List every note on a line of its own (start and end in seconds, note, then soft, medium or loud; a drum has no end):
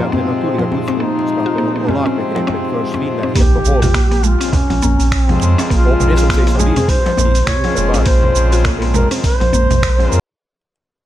0.00 3.32 A#2 medium
0.00 3.32 C3 medium
0.00 0.11 F3 medium
0.00 3.32 F3 medium
0.00 3.32 G#3 medium
0.00 3.33 G#3 medium
0.00 0.14 A#3 medium
0.00 3.33 C4 medium
0.00 3.32 D#4 medium
0.00 3.32 C5 medium
0.12 0.28 A#3 medium
0.12 0.71 C4 medium
0.12 djembe bass medium
0.58 0.86 F3 medium
0.58 djembe tone medium
0.72 djembe tone medium
0.88 0.99 C4 medium
0.88 djembe slap medium
1.00 1.17 A#3 medium
1.00 1.91 D#4 loud
1.19 djembe slap soft
1.46 1.58 F4 medium
1.58 1.74 A#3 medium
1.76 1.88 A#3 medium
1.88 2.05 G#3 medium
1.88 2.20 C#4 medium
1.88 djembe slap soft
1.88 djembe bass medium
2.06 2.33 C4 medium
2.06 djembe tone medium
2.19 3.07 C4 medium
2.35 2.47 F3 medium
2.35 djembe slap medium
2.47 2.64 C4 medium
2.47 djembe slap medium
2.47 djembe tone medium
2.47 djembe bass medium
2.94 3.01 C4 medium
2.94 djembe tone medium
3.23 3.35 C4 medium
3.23 djembe tone medium
3.35 3.60 A#1 medium
3.35 10.20 G#3 medium
3.35 3.52 A#3 medium
3.35 4.27 G4 medium
3.35 8.02 A#5 medium
3.35 kick loud
3.35 open hi-hat medium
3.35 impact medium
3.35 cabasa soft
3.65 4.36 A#1 loud
3.65 cabasa medium
3.82 3.93 F4 medium
3.82 open hi-hat soft
3.82 low conga medium
3.82 cabasa soft
3.94 4.10 A#3 medium
3.94 finger snap loud
3.94 kick loud
3.94 open hi-hat medium
3.94 cabasa soft
4.11 4.23 A#3 medium
4.11 open hi-hat soft
4.23 4.40 G#3 medium
4.23 4.56 F4 medium
4.23 cabasa medium
4.41 4.53 C#3 medium
4.41 4.53 F3 medium
4.41 4.54 G#3 medium
4.41 4.69 C4 medium
4.41 4.54 C4 medium
4.41 open hi-hat soft
4.41 cabasa soft
4.53 5.13 C#4 medium
4.53 kick loud
4.53 open hi-hat medium
4.53 djembe slap medium
4.53 low conga medium
4.53 cabasa soft
4.70 4.81 A#1 medium
4.70 4.82 F3 medium
4.70 open hi-hat soft
4.70 djembe tone medium
4.82 4.97 A#1 loud
4.82 4.99 A#3 medium
4.82 djembe bass medium
4.82 cabasa medium
5.00 5.38 A#1 medium
5.00 open hi-hat soft
5.00 cabasa soft
5.12 5.24 C#4 medium
5.12 finger snap loud
5.12 kick loud
5.12 open hi-hat medium
5.12 cabasa soft
5.24 6.71 C#3 loud
5.24 5.59 C4 medium
5.29 6.72 F3 loud
5.29 5.57 F3 medium
5.29 6.73 G#3 medium
5.29 6.73 C4 loud
5.29 open hi-hat soft
5.29 djembe tone medium
5.29 low conga medium
5.42 5.56 F2 loud
5.42 djembe tone medium
5.42 cabasa medium
5.58 5.70 C4 medium
5.58 open hi-hat soft
5.58 djembe slap medium
5.58 cabasa soft
5.70 5.96 A#1 loud
5.70 5.87 A#3 medium
5.70 6.61 F4 loud
5.70 kick loud
5.70 open hi-hat medium
5.70 cabasa soft
6.00 6.71 A#1 loud
6.00 low conga medium
6.00 cabasa medium
6.17 6.28 F4 medium
6.17 open hi-hat soft
6.17 cabasa soft
6.29 6.46 A#3 medium
6.29 finger snap loud
6.29 kick loud
6.29 open hi-hat medium
6.29 cabasa soft
6.47 6.59 A#3 medium
6.47 open hi-hat soft
6.59 6.76 G#3 medium
6.59 6.91 G#4 loud
6.59 djembe slap soft
6.59 djembe bass medium
6.59 cabasa medium
6.76 6.88 C#3 medium
6.76 6.89 F3 medium
6.76 6.89 G#3 medium
6.76 7.04 C4 medium
6.76 6.89 C4 medium
6.76 open hi-hat soft
6.76 low conga medium
6.76 cabasa soft
6.88 7.50 C5 loud
6.88 kick loud
6.88 open hi-hat medium
6.88 cabasa soft
7.06 7.18 F3 medium
7.06 open hi-hat soft
7.06 djembe slap medium
7.17 7.43 A#1 medium
7.17 7.34 A#3 medium
7.17 djembe slap medium
7.17 djembe tone medium
7.17 djembe bass medium
7.17 cabasa medium
7.35 open hi-hat soft
7.35 cabasa soft
7.47 7.94 C#5 loud
7.47 finger snap loud
7.47 kick loud
7.47 open hi-hat medium
7.47 low conga medium
7.47 cabasa soft
7.62 9.06 C#3 loud
7.62 9.07 F3 loud
7.62 7.92 F3 medium
7.62 9.08 G#3 medium
7.62 9.08 C4 loud
7.62 open hi-hat soft
7.62 djembe tone medium
7.77 7.96 F1 medium
7.77 cabasa medium
7.94 8.04 A#1 medium
7.94 8.05 C4 medium
7.94 open hi-hat soft
7.94 djembe tone medium
7.94 cabasa soft
8.06 8.31 A#1 loud
8.06 8.23 A#3 medium
8.06 8.64 C5 loud
8.06 10.20 A#5 medium
8.06 kick loud
8.06 open hi-hat medium
8.06 cabasa soft
8.23 low conga medium
8.35 9.06 A#1 loud
8.35 cabasa medium
8.52 8.64 F4 medium
8.52 open hi-hat soft
8.52 cabasa soft
8.64 8.81 A#3 medium
8.64 finger snap loud
8.64 kick loud
8.64 open hi-hat medium
8.64 cabasa soft
8.82 8.94 A#3 medium
8.82 open hi-hat soft
8.94 9.11 G#3 medium
8.94 9.08 A#4 loud
8.94 low conga medium
8.94 cabasa medium
9.11 9.23 C#3 medium
9.11 9.24 F3 medium
9.11 9.24 G#3 medium
9.11 9.39 C4 medium
9.11 9.24 C4 medium
9.11 open hi-hat soft
9.11 cabasa soft
9.24 10.14 C5 loud
9.24 kick loud
9.24 open hi-hat medium
9.24 djembe slap medium
9.24 cabasa soft
9.40 9.51 A#1 medium
9.40 9.53 F3 medium
9.40 open hi-hat soft
9.40 djembe tone medium
9.53 9.67 A#1 loud
9.53 9.69 A#3 medium
9.53 djembe bass medium
9.53 cabasa medium
9.70 10.08 A#1 medium
9.70 open hi-hat soft
9.70 low conga medium
9.70 cabasa soft
9.83 finger snap loud
9.83 kick loud
9.83 open hi-hat medium
9.83 cabasa soft
9.97 10.20 C#3 loud
9.97 10.20 F3 medium
9.97 10.20 G#3 loud
9.97 open hi-hat soft
9.97 djembe tone medium
10.01 10.20 C4 loud
10.12 10.20 F2 loud
10.12 10.20 A#4 loud
10.12 djembe tone medium
10.12 cabasa medium